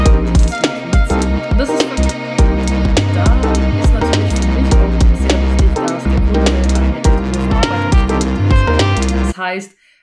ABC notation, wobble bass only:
X:1
M:4/4
L:1/16
Q:"Swing 16ths" 1/4=103
K:Cm
V:1 name="Wobble bass" clef=bass
B,,,3 z4 C,,2 z4 C,, z2 | C,,4 G,,2 C,,3 G,,2 E,, G,, C,,3 | B,,,3 C,,4 z2 C,,6 z | C,,4 G,,2 C,,3 G,,2 E,, G,, C,,3 |]